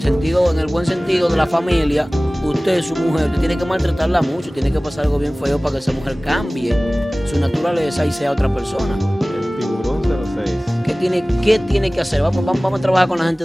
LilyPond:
<<
  \new Staff \with { instrumentName = "Alto saxophone" } { \time 4/4 \key d \minor \tempo 4 = 72 r4 f'4 a'8 g'4 f'8~ | f'4 r2. | d''8 bes'8 f'4 g'4 a'8 g'8 | f'2. r4 | }
  \new Staff \with { instrumentName = "FM electric piano" } { \time 4/4 \key d \minor <f c' d' a' e''>2~ <f c' d' a' e''>8 <f c' d' e' g'>4 <f c' d' a' e''>8 | <f c' d' e' c''>16 r2. r16 <f c' d' e' a'>8 | <g bes d' f' bes'>2~ <g bes d' f' bes'>8 <g bes d' f' g'>4 <g bes d' f' a'>8 | <g c' d' f' c''>16 r2 r8 <g c' d' f' c''>4~ <g c' d' f' c''>16 | }
  \new Staff \with { instrumentName = "Analog synth bass" } { \clef bass \time 4/4 \key d \minor d,16 r16 d,16 c,16 r8 c,16 r16 d,,16 r16 d,16 d,,16 r8. d,16 | r8 d,16 c,16 r8 c,16 r16 d,,16 r16 a,,16 r16 d,,8. r16 | g,,16 r16 g,,16 f,16 r8 f,16 r16 g,16 r16 g,,16 g,16 r8. g,,16 | r8 c,16 bes,16 r8 bes,16 r16 c16 r16 g,16 r16 c8. r16 | }
  \new DrumStaff \with { instrumentName = "Drums" } \drummode { \time 4/4 <hh bd>16 hh16 hh16 hh16 <hh sn>16 hh16 hh16 hh16 <hh bd>16 hh16 hh16 hh16 <hh sn>16 hh16 hh16 hh16 | <hh bd>16 hh16 hh16 hh16 <hh sn>16 hh16 <hh bd>16 hh16 <hh bd>16 hh16 hh16 hh16 <hh sn>16 hh16 hh16 hh16 | <hh bd>16 hh16 hh16 hh16 <hh sn>16 hh16 hh16 hh16 <hh bd>16 hh16 hh16 hh16 <hh sn>16 hh16 hh16 hh16 | <hh bd>16 hh16 hh16 hh16 <hh sn>16 hh16 <hh bd>16 hh16 <hh bd>16 hh16 <hh bd>16 hh16 <hh sn>16 hh16 hh16 hh16 | }
>>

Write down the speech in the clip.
sentido, en el buen sentido de la familia, usted, su mujer, usted tiene que maltratarla mucho, tiene que pasar algo bien feo para que esa mujer cambie su naturaleza y sea otra persona. El tiburón 06. ¿Qué tiene, qué tiene que hacer? Vamos, vamos, vamos a trabajar con la gente